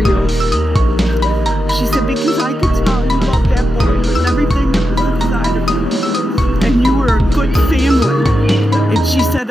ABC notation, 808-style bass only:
X:1
M:4/4
L:1/16
Q:1/4=128
K:D#phr
V:1 name="808-style bass" clef=bass
D,,,4 D,,2 A,,,6 =G,,,4- | =G,,,2 z4 D,,,6 D,,, D,,,3 | E,,,3 E,,3/2 E,,,3/2 E,,,8- E,,,2- | E,,,2 z4 E,,,3 G,,,3 E,,, E,,,3 |
C,,4 C,2 G,,6 E,,4 |]